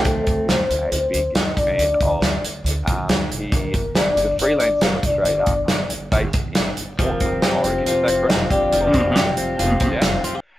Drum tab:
HH |xxxxxxxx|xxxxxxxx|xxxxxxxx|xxxxxxxx|
SD |--o---o-|--o---o-|--o---o-|--o---o-|
BD |oo-----o|-o---o--|oo-----o|-o--oo--|

HH |xxxxxxxx|xxxxxxxx|
SD |--o---o-|--o---o-|
BD |oo-----o|-o---o--|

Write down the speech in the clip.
have been a big fan of. Um, he is a freelance illustrator based in Portland, Oregon. Is that correct? Portland, mm-hmm. Oregon. Mm-hmm. Yes.